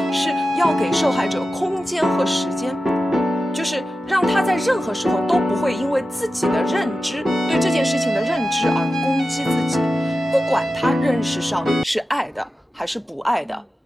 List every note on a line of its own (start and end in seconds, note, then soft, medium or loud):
0.00 0.64 F#3 medium
0.00 0.65 C#4 medium
0.00 0.65 E4 medium
0.00 0.66 A4 medium
0.00 0.11 E5 medium
0.10 0.94 G#5 loud
0.64 0.87 F#3 medium
0.64 0.87 C#4 medium
0.64 0.87 E4 medium
0.64 0.87 A4 medium
0.92 1.80 F#3 medium
0.92 1.80 C#4 medium
0.92 1.80 E4 medium
0.92 1.80 A4 medium
0.92 1.48 F#5 medium
2.02 2.68 F#3 medium
2.02 2.68 C#4 medium
2.02 2.68 E4 medium
2.02 2.69 A4 loud
2.85 3.07 F#3 medium
2.85 3.07 C#4 medium
2.85 3.08 E4 medium
2.85 3.08 A4 medium
3.12 4.00 F#3 medium
3.12 4.00 B3 medium
3.12 4.00 D4 medium
3.12 4.01 A4 loud
4.22 4.88 F#3 medium
4.22 4.88 B3 medium
4.22 4.89 D4 medium
4.22 4.89 A4 loud
5.05 5.27 F#3 medium
5.05 5.27 B3 medium
5.05 5.27 D4 medium
5.05 5.28 F#4 medium
5.32 6.20 F#3 medium
5.32 6.20 B3 medium
5.32 6.20 D4 medium
5.32 6.21 A4 loud
6.43 7.08 F#3 medium
6.43 7.09 B3 medium
6.43 7.09 D4 medium
6.43 6.50 G#4 medium
6.50 7.12 A4 loud
7.25 7.47 F#3 medium
7.25 7.48 B3 medium
7.25 7.48 D4 medium
7.25 7.48 A4 medium
7.25 7.56 F#5 loud
7.53 8.41 E3 medium
7.53 8.41 B3 medium
7.53 8.41 C#4 medium
7.53 8.41 A4 medium
7.53 8.38 E5 loud
8.36 8.91 G#5 loud
8.62 9.28 E3 medium
8.62 9.29 B3 medium
8.62 9.29 C#4 medium
8.62 9.29 A4 medium
8.92 9.21 G#5 loud
9.19 9.76 F#5 loud
9.45 9.68 E3 medium
9.45 9.68 B3 medium
9.45 9.68 C#4 medium
9.45 9.68 A4 medium
9.72 10.60 E3 medium
9.72 10.61 B3 medium
9.72 10.61 C#4 medium
9.72 10.61 A4 medium
9.72 11.39 E5 loud
10.83 11.49 E3 medium
10.83 11.49 B3 medium
10.83 11.49 C#4 medium
10.83 11.49 B4 loud
11.66 11.83 E3 medium
11.66 11.83 B3 medium
11.66 11.83 C#4 medium
11.66 11.83 G#4 medium
11.66 11.83 F#5 loud